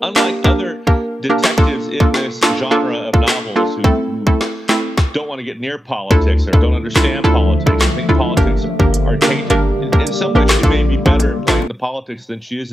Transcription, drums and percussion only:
0.16 snare, clap
0.44 kick
0.87 kick
1.44 snare, clap
1.58 kick
2.00 kick
2.14 snare
2.43 snare, clap
3.14 kick
3.28 snare, clap
3.84 kick
4.27 kick
4.41 snare
4.69 snare, clap
4.98 kick, snare
6.11 kick
6.53 kick
6.96 snare, clap
7.67 kick
7.81 snare, clap
8.37 kick, closed hi-hat
8.80 kick
8.94 closed hi-hat
9.22 snare, clap
9.50 closed hi-hat
9.93 kick
10.07 closed hi-hat
10.49 snare, clap
10.63 kick, closed hi-hat
11.06 kick
11.20 closed hi-hat, high bongo
11.48 snare, clap, low bongo
11.62 high bongo

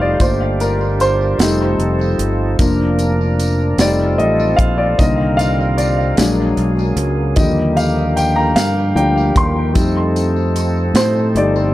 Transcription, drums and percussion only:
0.20 kick, closed hi-hat, tambourine
0.60 closed hi-hat, tambourine
1.00 closed hi-hat, tambourine
1.39 snare, closed hi-hat, tambourine
1.80 closed hi-hat
2.19 closed hi-hat
2.59 kick, closed hi-hat, tambourine
2.99 closed hi-hat, tambourine
3.40 closed hi-hat, tambourine
3.78 snare, closed hi-hat, tambourine
4.19 closed hi-hat
4.59 kick, closed hi-hat
4.99 kick, closed hi-hat, tambourine
5.39 closed hi-hat, tambourine
5.78 closed hi-hat, tambourine
6.17 snare, closed hi-hat, tambourine
6.57 closed hi-hat
6.97 closed hi-hat
7.36 kick, closed hi-hat, tambourine
7.77 closed hi-hat, tambourine
8.17 closed hi-hat, tambourine
8.56 snare, closed hi-hat, tambourine
8.97 closed hi-hat
9.36 kick, closed hi-hat
9.75 kick, closed hi-hat, tambourine
10.16 closed hi-hat, tambourine
10.56 closed hi-hat, tambourine
10.95 snare, closed hi-hat, tambourine
11.36 closed hi-hat

